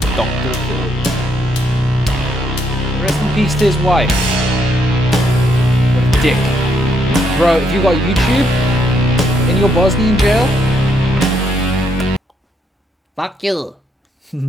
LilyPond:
<<
  \new Staff \with { instrumentName = "Distorted electric guitar" } { \clef bass \time 4/4 \key b \minor \tempo 4 = 59 b,,2 c,4 d,4 | b,,2 c,4 fis,4 | b,,2 c,4 fis,4 | }
  \new Staff \with { instrumentName = "Distorted electric guitar" } { \clef bass \time 4/4 \key b \minor b,,2 c,4 d,4 | b,,2 c,4 fis,4 | b,,2 c,4 fis,4 | }
  \new Staff \with { instrumentName = "Distorted electric guitar" } { \clef bass \time 4/4 \key b \minor r1 | b,,2 c,4 fis,4 | b,,2 c,4 fis,4 | }
  \new Staff \with { instrumentName = "Fingered electric bass" } { \clef bass \time 4/4 \key b \minor b,,,2 c,,4 d,,4 | b,,,2 c,,4 fis,,4 | b,,,2 c,,4 fis,,4 | }
  \new DrumStaff \with { instrumentName = "Drums" } \drummode { \time 4/4 <bd cymr>8 cymr8 <cymr sn>8 cymr8 <bd cymr>8 cymr8 <cymr sn>8 cymr8 | <cymc bd>4 <hho sn>4 <hho bd>4 <hho sn>4 | <hho bd>4 <hho sn>4 <hho bd>4 <hho sn>4 | }
>>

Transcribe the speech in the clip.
dr phil so rest in peace to his wife what a dick bro if you got youtube in your bosnian jail Fuck you.